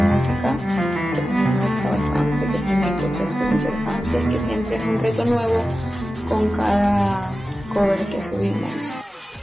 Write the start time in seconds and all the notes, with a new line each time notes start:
0.11 C3
0.28 B3
0.45 A3
0.60 G3
0.77 F3
0.96 E3
1.12 D3
1.29 B3
1.45 C3
1.62 A3
1.79 G3
1.95 D2
2.14 D3
2.31 B3
2.49 A3
2.64 G3
2.82 F3
2.98 D3
3.15 E3
3.33 B3
3.51 D3
3.69 A3
3.87 G3
4.04 E2
4.25 B2
4.43 A3
4.61 G#3
4.75 E3
4.93 C3
5.11 A2
5.29 G#2
5.46 F2
5.65 C3
5.83 B3
6.01 A3
6.19 E2
6.92 G#2
7.10 B2
7.27 C3
7.47 D3
7.65 A3
7.83 E3
8.01 G#3
8.18 F3
8.35 A2
8.54 E3
8.71 D4
8.89 C4